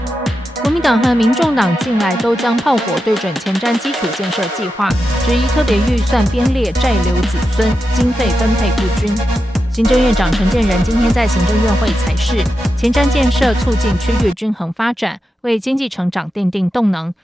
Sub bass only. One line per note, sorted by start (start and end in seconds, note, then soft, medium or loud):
0.00 0.23 B1 medium
0.56 0.82 B1 loud
0.84 1.21 B1 loud
1.23 1.79 B1 loud
1.81 2.09 A#1 loud
2.11 2.37 A#1 loud
2.39 2.57 A#1 loud
2.78 3.14 A#1 loud
4.91 5.18 B1 loud
5.20 5.47 B1 loud
5.49 5.66 B1 loud
5.68 5.86 B1 loud
5.87 6.43 B1 loud
6.75 7.02 B1 loud
7.04 7.41 B1 loud
7.42 7.99 B1 loud
8.00 8.28 A#1 loud
8.30 8.57 A#1 loud
8.59 8.76 A#1 loud
8.78 8.95 A#1 loud
8.97 9.33 A#1 loud
9.85 10.11 D#1 loud
10.13 10.50 D#1 loud
10.52 11.12 D#1 loud
11.10 11.38 B1 loud
11.40 11.66 B1 loud
11.68 11.86 B1 loud
11.88 12.05 B1 loud
12.07 12.62 B1 loud
12.95 13.21 B1 loud
13.23 13.60 B1 loud
13.62 14.18 B1 loud
14.20 14.33 A#1 loud